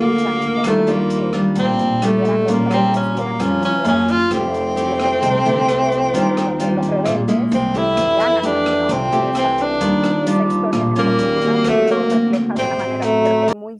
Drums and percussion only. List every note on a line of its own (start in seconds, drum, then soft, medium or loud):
0.18 closed hi-hat soft
0.41 kick medium
0.41 closed hi-hat soft
0.64 kick medium
0.64 cross-stick medium
0.64 closed hi-hat soft
0.87 closed hi-hat soft
1.10 closed hi-hat soft
1.33 cross-stick medium
1.33 closed hi-hat soft
1.55 kick medium
1.55 closed hi-hat soft
1.79 closed hi-hat soft
2.02 cross-stick medium
2.02 closed hi-hat soft
2.25 closed hi-hat soft
2.48 kick medium
2.48 closed hi-hat medium
2.71 cross-stick medium
2.71 closed hi-hat soft
2.94 closed hi-hat soft
3.17 kick medium
3.17 closed hi-hat soft
3.40 kick medium
3.40 cross-stick medium
3.40 closed hi-hat soft
3.63 closed hi-hat soft
3.85 closed hi-hat soft
4.08 kick soft
4.08 closed hi-hat soft
4.31 kick medium
4.31 cross-stick medium
4.31 closed hi-hat soft
4.54 closed hi-hat soft
4.77 closed hi-hat soft
5.00 cross-stick medium
5.00 closed hi-hat soft
5.22 kick medium
5.22 closed hi-hat soft
5.46 closed hi-hat soft
5.69 cross-stick medium
5.69 closed hi-hat soft
5.92 closed hi-hat soft
6.14 kick medium
6.14 closed hi-hat soft
6.37 cross-stick medium
6.37 closed hi-hat soft
6.60 closed hi-hat soft
6.83 kick medium
6.83 closed hi-hat soft
7.06 kick medium
7.06 cross-stick medium
7.06 closed hi-hat soft
7.29 closed hi-hat soft
7.52 closed hi-hat soft
7.74 kick medium
7.74 closed hi-hat soft
7.97 kick medium
7.97 cross-stick medium
7.97 closed hi-hat soft
8.20 closed hi-hat soft
8.43 closed hi-hat soft
8.66 cross-stick medium
8.66 closed hi-hat soft
8.89 kick medium
8.89 closed hi-hat soft
9.12 closed hi-hat soft
9.35 cross-stick medium
9.35 closed hi-hat soft
9.58 closed hi-hat soft
9.81 kick medium
9.81 closed hi-hat soft
10.04 cross-stick medium
10.04 closed hi-hat soft
10.27 closed hi-hat soft
10.50 kick medium
10.50 closed hi-hat soft
10.73 kick medium
10.73 cross-stick medium
10.73 closed hi-hat soft
10.96 closed hi-hat soft
11.19 closed hi-hat soft
11.41 kick soft
11.41 closed hi-hat soft
11.64 kick medium
11.64 cross-stick medium
11.64 closed hi-hat medium
11.87 closed hi-hat soft
12.10 closed hi-hat soft
12.33 cross-stick medium
12.33 closed hi-hat soft
12.56 kick medium
12.56 closed hi-hat soft
12.79 closed hi-hat soft
13.02 cross-stick medium
13.02 closed hi-hat soft
13.25 closed hi-hat soft
13.48 kick medium
13.48 closed hi-hat soft